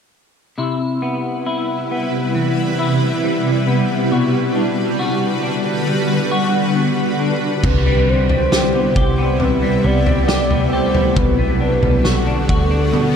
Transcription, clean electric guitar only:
0.58 4.11 C3 medium
0.58 1.45 E4 soft
1.02 1.91 B3 soft
1.46 2.78 E4 soft
1.91 3.67 B3 soft
2.35 4.20 E3 soft
2.79 4.11 E4 medium
3.23 5.02 G3 soft
3.67 4.55 B3 soft
4.12 7.63 B2 medium
4.12 4.98 F#4 medium
4.55 5.42 D4 soft
4.99 6.30 F#4 medium
5.43 7.18 D4 medium
5.87 7.86 G3 medium
6.31 7.73 F#4 medium
6.76 7.86 B3 soft
7.20 7.72 D4 soft
7.64 9.39 C3 medium
7.86 8.30 G3 medium
8.30 9.62 G3 medium
8.52 8.96 G4 medium
8.74 9.18 B3 medium
8.96 10.28 G4 medium
9.18 9.84 B3 soft
9.40 11.16 C3 medium
9.62 10.05 G3 medium
9.84 10.50 B3 medium
10.06 11.38 G3 medium
10.28 10.72 G4 medium
10.50 10.94 B3 soft
10.73 12.04 G4 medium
10.94 11.38 B3 medium
11.16 12.91 B2 medium
11.38 11.81 B3 medium
11.61 12.26 D4 medium
11.83 13.14 B3 soft
12.04 12.48 F#4 medium
12.27 12.70 D4 medium
12.49 13.16 F#4 medium
12.71 13.16 D4 medium
12.93 13.16 B2 medium

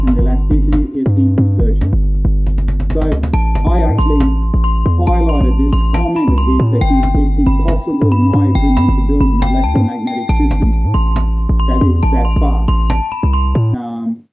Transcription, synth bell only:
3.34 3.95 A5 loud
3.98 4.60 C6 medium
4.64 5.05 C6 medium
5.07 5.25 A5 medium
5.29 5.70 C6 medium
5.73 5.90 C6 medium
5.94 6.12 A5 medium
6.16 6.34 B5 medium
6.38 6.79 C6 medium
6.81 7.43 G5 loud
7.47 8.08 B5 medium
8.12 8.53 B5 medium
8.55 8.73 G5 medium
8.77 9.18 B5 medium
9.21 9.38 B5 medium
9.42 9.60 G5 medium
9.64 10.05 A5 medium
10.07 10.25 G5 medium
10.29 10.91 A5 loud
10.94 11.56 C6 medium
11.60 12.00 C6 medium
12.03 12.20 A5 medium
12.25 12.66 C6 medium
12.68 12.86 C6 medium
12.90 13.07 A5 medium
13.12 13.29 B5 medium
13.33 13.74 C6 medium

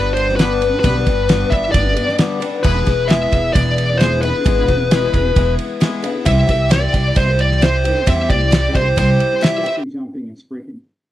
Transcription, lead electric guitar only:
0.00 0.14 B4 loud
0.14 0.36 C5 medium
0.36 0.79 B4 medium
0.80 1.52 B4 medium
1.50 1.71 E5 medium
1.72 2.15 D5 medium
2.63 3.11 B4 medium
3.08 3.53 E5 medium
3.53 4.01 D5 loud
3.98 4.20 C5 medium
4.22 5.54 B4 medium
6.26 6.71 E5 loud
6.72 7.18 D5 medium
7.16 7.40 C5 loud
7.40 7.63 D5 medium
7.62 8.09 C5 medium
8.07 8.30 E5 loud
8.30 8.76 D5 medium
8.75 8.97 C5 medium
8.99 9.44 C5 medium
9.43 9.74 E5 medium

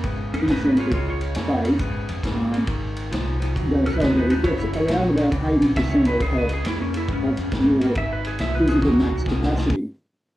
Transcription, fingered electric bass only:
0.04 0.32 G#2 loud
0.33 0.47 F2 medium
0.48 0.91 G#2 loud
0.92 1.35 C#2 medium
1.36 1.79 F2 loud
1.80 2.08 G#2 medium
2.09 2.23 F2 medium
2.24 2.67 G#2 loud
2.68 3.11 G#1 medium
3.13 3.55 C2 medium
3.56 3.84 D#2 loud
3.86 4.00 C2 medium
4.00 4.43 D#2 loud
4.45 4.87 F#1 medium
4.87 5.30 A#1 medium
5.32 5.60 C#2 loud
5.61 5.76 A#1 medium
5.76 6.19 C#2 loud
6.21 6.63 C#2 medium
6.65 7.07 F2 medium
7.09 7.36 G#2 loud
7.38 7.52 F2 medium
7.52 7.95 G#2 loud
7.96 8.38 G#1 medium
8.39 8.82 C2 medium
8.83 9.11 D#2 loud
9.12 9.26 C2 medium
9.26 9.69 C2 loud
9.70 9.76 C#2 medium

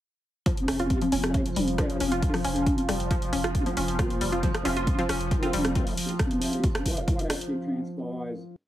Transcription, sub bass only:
0.57 0.67 F1 medium
0.68 0.79 F1 medium
0.80 0.90 F1 medium
1.01 1.11 F1 medium
1.12 1.23 F1 medium
1.23 1.34 F1 medium
1.45 1.55 F1 medium
1.56 1.67 F1 loud
1.67 1.78 F1 medium
1.90 2.00 F1 medium
2.00 2.11 F1 medium
2.12 2.22 F1 medium
2.34 2.44 F1 medium
2.44 2.55 F1 loud
2.56 2.66 F1 medium
2.78 2.88 F1 medium
2.89 2.99 F1 loud
3.00 3.10 F1 medium
3.22 3.32 F1 medium
3.33 3.43 F1 loud
3.44 3.54 F1 medium
3.66 3.76 F1 medium
3.77 3.87 F1 loud
3.88 3.99 F1 medium
4.10 4.20 F1 medium
4.21 4.32 F1 loud
4.32 4.43 F1 medium
4.54 4.64 F1 medium
4.65 4.76 F1 loud
4.76 4.87 F1 medium
4.98 5.08 F1 medium
5.09 5.20 F1 loud
5.21 5.31 F1 medium
5.43 5.53 F1 medium
5.53 5.64 F1 loud
5.65 5.75 F1 medium

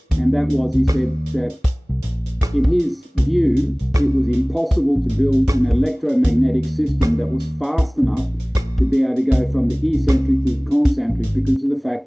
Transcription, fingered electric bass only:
0.12 0.69 D#2 loud
0.74 0.87 C#2 medium
0.88 1.46 D#2 medium
1.89 2.02 C2 medium
2.04 2.39 A#1 medium
2.42 2.77 A#1 medium
3.18 3.76 C#2 loud
3.81 3.94 C2 medium
3.95 4.52 C#2 medium
4.96 5.09 A#1 medium
5.11 5.46 G#1 medium
5.48 5.83 G#1 medium
6.25 6.83 D#2 loud
6.88 7.01 C#2 medium
7.02 7.59 D#2 medium
8.02 8.16 C2 medium
8.18 8.52 A#1 medium
8.56 8.91 A#1 medium
9.32 9.90 C#2 medium
9.94 10.08 C2 medium
10.09 10.66 C#2 medium
11.09 11.23 A#1 medium
11.25 11.56 G#1 medium

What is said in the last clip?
and that was, he said that in his view, it was impossible to build an electromagnetic system that was fast enough to be able to go from the eccentric to the concentric because of the fact